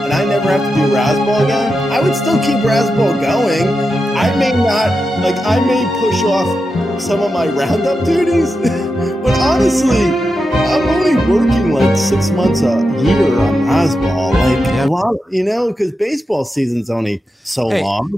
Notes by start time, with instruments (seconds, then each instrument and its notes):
Already playing: ambient pad C#3 G#3 G#4 F5, felt piano G#3 G#4, viola section C#4 G#4, violin section F5
0.12 synth arpeggio sound C#3, cello section C#3, viola section C#4 G#4
0.43 cello section C#3, synth arpeggio sound G#3, viola section C#4 G#4, violin section G#5
0.75 cello section C#3, synth arpeggio sound C#4, viola section C#4 G#4
1.06 synth arpeggio sound C#3, cello section C#3, viola section C#4 G#4
1.38 cello section C#3, felt piano C4 C5, viola section C#4 G#4, violin section G5
1.70 synth arpeggio sound C#3, cello section C#3, viola section C#4 G#4, violin section F5
2.01 cello section C#3, viola section C#4 G#4, synth arpeggio sound C#4
2.33 cello section C#3, synth arpeggio sound G#3, viola section C#4 G#4
2.64 synth arpeggio sound C#3, cello section C#3, viola section C#4 G#4, felt piano G#4
2.96 cello section C#3, synth arpeggio sound G#3, viola section C#4 G#4, violin section F5
3.28 cello section C#3, viola section C#4 G#4, synth arpeggio sound C#4
3.59 synth arpeggio sound C#3, cello section C#3, viola section C#4 G#4
3.91 cello section C#3, viola section C#4 G#4, violin section G#5
4.22 cello section F#2, synth arpeggio sound F#3, ambient pad A#3 C#4 F#4 A#4, viola section C#4 A#4, violin section F#5
4.54 cello section F#2, viola section C#4 A#4, synth arpeggio sound F#4
4.85 cello section F#2, viola section C#4 A#4, synth arpeggio sound C#4
5.17 cello section F#2, synth arpeggio sound F#3, viola section C#4 A#4
5.48 cello section F#2, viola section C#4 A#4, synth arpeggio sound C#4, violin section A#5
5.80 cello section F#2, viola section C#4 A#4, synth arpeggio sound F#4
6.11 cello section F#2, synth arpeggio sound F#3, viola section C#4 A#4
6.43 cello section F#2, viola section C#4 A#4, felt piano C5
6.74 cello section F2, synth arpeggio sound F3, viola section G#3 G4, ambient pad G#3 F4 G4 C5, violin section F5
7.06 cello section F2, viola section G#3 G4, synth arpeggio sound F4
7.37 cello section F2, viola section G#3 G4, synth arpeggio sound C4
7.69 cello section F2, synth arpeggio sound F3, viola section G#3 G4
8.01 cello section F2, viola section G#3 G4, synth arpeggio sound C4
8.32 cello section F2, viola section G#3 G4, synth arpeggio sound F4
8.63 cello section F2, synth arpeggio sound F3, viola section G#3 G4, felt piano C4 C5
8.96 cello section F2, viola section G#3 G4
9.27 double bass section C2, synth arpeggio sound C3, ambient pad G3 D#4 G4 C5, cello section C4, viola section C5, violin section D#5 G5, taiko
9.59 double bass section C2, synth arpeggio sound G3, viola section C5, violin section D#5 G5
9.90 double bass section C2, synth arpeggio sound G3, cello section F4, viola section C5, violin section C5 D#5
10.21 felt piano F4 F5
10.38 cello section D#4
10.53 double bass section C2, synth arpeggio sound C3, cello section D#4, viola section C5, violin section D#5 G5
10.85 double bass section C2, synth arpeggio sound C4, viola section C5, violin section D#5 G5
11.17 double bass section C2, synth arpeggio sound G3, cello section A#3, viola section C5, violin section C5 D#5
11.48 double bass section C2, synth arpeggio sound C4, felt piano G4 G5, viola section C5, violin section D#5 G5
11.65 cello section G#3
11.80 double bass section G1, synth arpeggio sound G3, cello section G3, ambient pad C#4 A#4, viola section A#4, violin section C#5 G5
12.11 double bass section G1, synth arpeggio sound C#4, viola section A#4, violin section C#5 G5
12.43 double bass section G1, cello section A#3, synth arpeggio sound C#4, viola section A#4, violin section A#4 C#5
12.91 cello section C4
13.06 double bass section G1, synth arpeggio sound G3, cello section C#4, viola section A#4, violin section C#5 G5
13.38 double bass section G1, synth arpeggio sound G4, viola section A#4, violin section C#5 G5
13.70 double bass section G1, synth arpeggio sound C#4, viola section A#4, violin section A#4 C#5
14.01 double bass section G1, synth arpeggio sound G4, viola section A#4, violin section C#5 G5
14.32 double bass section F1, synth arpeggio sound F3, ambient pad F3 G#3 F4 C5, cello section C4, viola section C5, violin section F5 G#5, taiko
14.64 double bass section F1, synth arpeggio sound C4, viola section C5, violin section F5 G#5